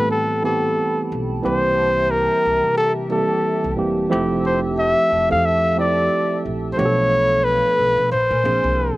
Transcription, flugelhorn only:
0.11 0.42 A4 medium
0.45 1.07 A4 medium
1.45 2.12 C5 loud
2.11 2.77 A#4 loud
2.77 2.92 A4 medium
3.12 3.74 A4 medium
4.46 4.60 C5 medium
4.79 5.26 E5 loud
5.31 5.47 F5 medium
5.45 5.78 E5 medium
5.80 6.41 D5 medium
6.73 6.80 C5 medium
6.78 7.46 C#5 loud
7.44 8.10 B4 loud
8.11 8.97 C5 medium

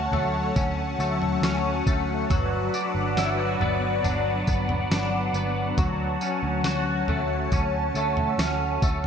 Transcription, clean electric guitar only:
0.00 0.11 A3 medium
0.00 0.55 C#4 medium
0.00 3.17 F#4 medium
0.13 0.99 A3 medium
0.56 1.43 C#4 medium
1.00 1.86 A3 medium
1.44 2.39 C#4 medium
1.87 2.39 A3 medium
2.30 5.78 F#3 medium
2.74 4.04 D4 medium
3.18 3.39 E4 medium
3.39 5.87 F#4 medium
3.61 4.47 B3 medium
4.05 4.91 D4 medium
4.48 5.34 B3 medium
4.92 6.21 D4 medium
5.35 5.87 B3 medium
5.78 9.07 F#3 medium
6.22 7.52 C#4 medium
6.65 9.07 F#4 medium
7.08 7.95 A3 medium
7.52 8.38 C#4 medium
7.96 8.82 A3 medium
8.39 9.07 C#4 medium
8.83 9.07 A3 medium

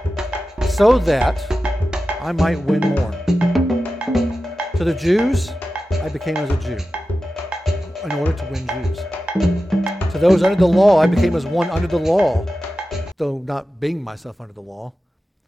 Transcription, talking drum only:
2.39 2.70 F3 medium
2.69 2.83 G3 medium
2.83 3.29 G3 medium
3.28 3.41 F3 medium
3.42 3.57 F3 medium
3.55 3.69 C4 loud
3.70 3.98 A#3 medium
4.08 4.16 C4 medium
4.15 5.33 A#3 medium
9.35 9.45 G3 medium
9.43 9.74 F3 medium
9.72 10.29 G3 medium
10.29 10.60 G3 medium
10.58 10.74 F3 medium
10.73 11.05 G3 medium
11.03 11.18 F3 medium
11.16 11.75 A#3 medium

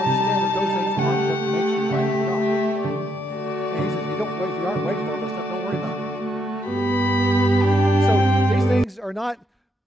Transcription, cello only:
0.06 0.84 C3 soft
0.97 1.77 C#3 soft
1.91 2.71 C#3 soft
2.85 3.65 D3 soft
3.79 4.61 D3 soft
4.76 5.59 D3 soft
5.72 6.55 D3 soft
6.69 8.84 G2 soft

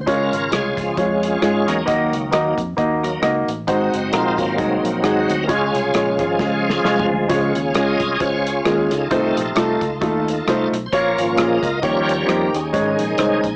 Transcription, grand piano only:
0.06 0.73 C#3 medium
0.06 0.32 G#3 medium
0.06 0.33 C#4 medium
0.06 0.33 F4 medium
0.06 0.33 C#5 loud
0.51 0.77 G#3 medium
0.51 0.78 C#4 medium
0.51 0.78 F4 medium
0.51 0.78 C#5 medium
0.97 1.23 G#3 medium
0.97 1.23 C#4 medium
0.97 1.23 F4 medium
0.97 1.23 C#5 medium
1.41 1.67 G#3 medium
1.41 1.68 C#4 medium
1.41 1.68 F4 medium
1.41 1.68 G#4 medium
1.86 2.53 D#3 medium
1.86 2.12 A#3 medium
1.86 2.13 D#4 medium
1.86 2.13 F#4 medium
1.86 2.13 D#5 loud
2.31 2.58 A#3 medium
2.31 2.58 D#4 medium
2.31 2.58 F#4 medium
2.31 2.58 D#5 medium
2.77 3.03 A#3 medium
2.77 3.03 D#4 medium
2.77 3.03 F#4 medium
2.77 3.04 D#5 medium
3.22 3.48 A#3 medium
3.22 3.48 D#4 medium
3.22 3.49 F#4 medium
3.22 3.49 D#5 medium
3.67 4.34 G#2 medium
3.67 3.93 G#3 medium
3.67 3.93 D#4 medium
3.67 3.94 F#4 medium
3.67 3.94 C5 loud
4.12 4.38 G#3 medium
4.12 4.39 D#4 medium
4.12 4.39 F#4 medium
4.12 4.39 A#4 medium
4.56 4.83 G#3 medium
4.56 4.83 D#4 medium
4.56 4.84 F#4 medium
4.56 4.84 G#4 medium
5.02 5.29 G#3 medium
5.02 5.29 D#4 medium
5.02 5.29 F#4 medium
5.02 5.29 G#4 medium
5.47 6.15 C#3 medium
5.47 5.74 G#3 medium
5.47 5.74 C#4 medium
5.47 5.74 F4 medium
5.47 5.75 C#5 loud
5.93 6.20 G#3 medium
5.93 6.20 C#4 medium
5.93 6.20 F4 medium
5.93 6.20 C#5 medium
6.39 6.65 G#3 medium
6.39 6.65 C#4 medium
6.39 6.65 F4 medium
6.39 6.66 G#4 medium
6.84 7.10 G#3 medium
6.84 7.10 C#4 medium
6.84 7.11 F4 medium
6.84 7.11 C#5 medium
6.84 7.08 F5 medium
7.09 7.28 G#5 medium
7.28 7.96 C#3 medium
7.28 7.55 G#3 medium
7.28 7.55 C#4 medium
7.28 7.56 F4 medium
7.28 7.56 C#5 loud
7.75 8.01 G#3 medium
7.75 8.01 C#4 medium
7.75 8.01 F4 medium
7.75 8.01 G#4 medium
8.19 8.46 G#3 medium
8.19 8.46 C#4 medium
8.19 8.46 F4 medium
8.19 8.46 C5 medium
8.65 8.91 G#3 medium
8.65 8.91 C#4 medium
8.65 8.92 F4 medium
8.65 8.92 G#4 medium
9.11 9.78 C3 medium
9.11 9.37 A3 medium
9.11 9.37 D#4 medium
9.11 9.37 F4 medium
9.11 9.37 C5 loud
9.55 9.82 A3 medium
9.55 9.82 D#4 medium
9.55 9.82 F4 medium
9.55 9.82 A4 medium
10.01 10.27 A3 medium
10.01 10.27 D#4 medium
10.01 10.28 F4 medium
10.01 10.28 A4 medium
10.47 10.73 A3 medium
10.47 10.73 D#4 medium
10.47 10.73 F4 medium
10.47 10.74 C5 medium
10.92 11.59 A#2 medium
10.92 11.18 A#3 medium
10.92 11.18 C#4 medium
10.92 11.19 F4 medium
10.92 11.19 C#5 loud
11.36 11.62 A#3 medium
11.36 11.63 C#4 medium
11.36 11.63 F4 medium
11.36 11.63 G#4 medium
11.82 12.49 D#3 medium
11.82 12.08 A#3 medium
11.82 12.08 D#4 medium
11.82 12.09 G4 medium
11.82 12.09 C#5 medium
12.26 12.53 A#3 medium
12.26 12.53 D#4 medium
12.26 12.53 G4 medium
12.26 12.53 C5 medium
12.73 13.39 G#2 medium
12.73 12.99 G#3 medium
12.73 12.99 C#4 medium
12.73 12.99 D#4 medium
12.73 12.99 C#5 medium
13.18 13.44 G#3 medium
13.18 13.44 C#4 medium
13.18 13.44 D#4 medium
13.18 13.45 C5 medium

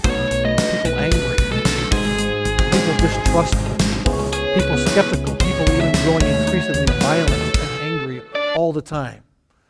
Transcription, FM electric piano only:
0.04 0.81 B2 medium
0.04 0.49 A3 medium
0.04 0.49 D#4 medium
0.04 0.49 F#4 medium
0.04 0.50 B4 medium
0.57 1.48 A3 medium
0.57 1.48 D#4 medium
0.57 1.48 F#4 medium
0.57 1.48 B4 medium
1.91 2.68 G#2 medium
1.91 2.59 G#3 medium
1.91 2.59 D#4 medium
1.91 2.59 F#4 medium
1.91 2.60 C5 medium
2.72 3.62 G#3 medium
2.72 3.62 D#4 medium
2.72 3.62 F#4 medium
2.72 3.62 C5 medium
4.05 4.82 C#3 medium
4.05 4.73 B3 medium
4.05 4.73 E4 medium
4.05 4.74 G#4 medium
4.05 4.13 C5 medium
4.13 4.77 C#5 loud
4.86 5.76 B3 medium
4.86 5.76 E4 medium
4.86 5.77 G#4 medium
4.86 5.77 C#5 medium
6.20 6.97 D#3 medium
6.20 6.88 A3 medium
6.20 6.88 D#4 medium
6.20 6.88 F#4 medium
6.20 6.88 C#5 medium
7.00 7.54 A3 medium
7.00 7.54 D#4 medium
7.00 7.54 F#4 medium
7.00 7.55 C#5 medium

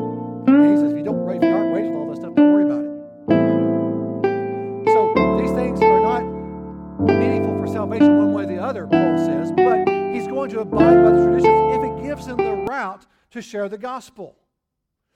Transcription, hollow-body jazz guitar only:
0.00 0.42 A4 medium
0.48 1.16 D4 medium
1.16 1.44 C4 medium
1.42 2.31 E4 medium
2.37 3.26 D4 medium
3.31 4.19 E4 medium
4.24 4.88 G4 medium
4.87 5.16 A4 medium
5.17 5.75 C5 medium
5.82 6.70 A4 medium
7.09 8.02 G4 medium
8.00 8.95 D4 medium
8.93 9.55 E4 medium
9.58 9.84 F#4 medium
9.87 10.80 G4 medium
10.80 11.44 F4 medium
11.44 12.40 A4 medium
12.39 12.67 G4 medium

